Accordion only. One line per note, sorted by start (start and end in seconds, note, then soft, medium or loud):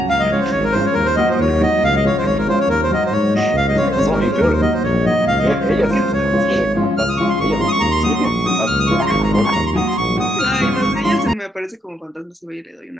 0.10 0.22 F5 loud
0.19 0.31 D#5 medium
0.32 0.44 C#5 medium
0.41 0.51 C5 medium
0.51 0.64 C#5 medium
0.64 0.74 A#4 medium
0.72 0.86 C5 medium
0.85 0.95 C#5 medium
0.93 1.07 A#4 medium
1.06 1.16 C5 loud
1.16 1.29 D#5 medium
1.30 1.40 C5 medium
1.41 1.62 C#5 medium
1.62 1.83 D#5 medium
1.84 1.95 F5 loud
1.96 2.05 D#5 medium
2.06 2.17 C#5 medium
2.17 2.26 C5 medium
2.26 2.38 C#5 medium
2.38 2.47 A#4 medium
2.49 2.59 C5 medium
2.60 2.68 C#5 medium
2.69 2.81 A#4 loud
2.83 2.91 C5 medium
2.93 3.04 D#5 medium
3.05 3.13 C5 medium
3.12 3.34 C#5 medium
3.36 3.56 D#5 medium
3.57 3.67 F5 loud
3.68 3.77 D#5 medium
3.77 3.88 C#5 medium
3.91 3.99 C5 medium
3.97 4.09 C#5 medium
4.11 4.20 A#4 medium
4.19 4.31 C5 medium
4.32 4.41 C#5 medium
4.40 4.52 A#4 medium
4.53 4.61 C5 medium
4.62 4.74 D#5 medium
4.73 4.83 C5 medium
4.84 5.05 C#5 medium
5.06 5.25 D#5 loud
5.27 5.39 F5 loud
5.39 5.48 D#5 medium
5.49 5.54 C#5 medium
5.59 5.69 C5 medium
5.69 5.81 C#5 medium
5.81 5.90 A#4 medium
5.90 6.12 C5 medium
6.13 6.72 C#5 medium
6.98 7.09 F6 loud
7.09 7.18 D#6 medium
7.17 7.30 C#6 medium
7.29 7.39 C6 medium
7.40 7.52 C#6 medium
7.51 7.61 A#5 medium
7.60 7.69 C6 medium
7.68 7.82 C#6 loud
7.68 7.72 D#6 medium
7.80 7.93 A#5 loud
7.91 8.02 C6 loud
8.03 8.16 D#6 medium
8.15 8.25 C6 medium
8.24 8.46 C#6 medium
8.46 8.68 D#6 loud
8.67 8.79 F6 loud
8.79 8.88 D#6 loud
8.87 9.00 C#6 medium
8.98 9.05 A#5 medium
8.98 9.02 C6 medium
9.06 9.11 C6 medium
9.06 9.22 C#6 loud
9.23 9.32 A#5 medium
9.33 9.45 C6 medium
9.45 9.54 C#6 loud
9.52 9.65 A#5 loud
9.66 9.70 C6 medium
9.77 9.88 D#6 medium
9.87 9.97 C6 medium
9.97 10.17 C#6 medium
10.20 10.41 D#6 medium
10.39 10.51 F6 loud
10.53 10.62 D#6 medium
10.62 10.73 C#6 medium
10.72 10.81 C6 medium
10.81 10.93 C#6 medium
10.96 11.00 A#5 medium
11.04 11.16 C6 medium
11.18 11.22 C#6 medium
11.28 11.33 A#5 loud